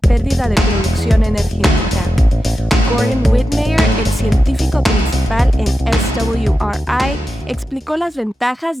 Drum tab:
HH |xxoxxxoxxxoxxxox|xxoxxxoxxxoxxxox|xxoxxxoxxxoxxxox|xxoxxxoxxxoxxxox|
CP |----x-------x---|----x-------x---|----x-------x---|----x-------x---|
SD |----o-------o---|----o-------o---|----o-------o---|----o-------o---|
BD |o---o---o---o---|o---o---o---o---|o---o---o---o---|o---o---o---o---|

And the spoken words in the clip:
pérdida de producción energética. Gordon Whitmire, el científico principal en SWRI, explicó las ventajas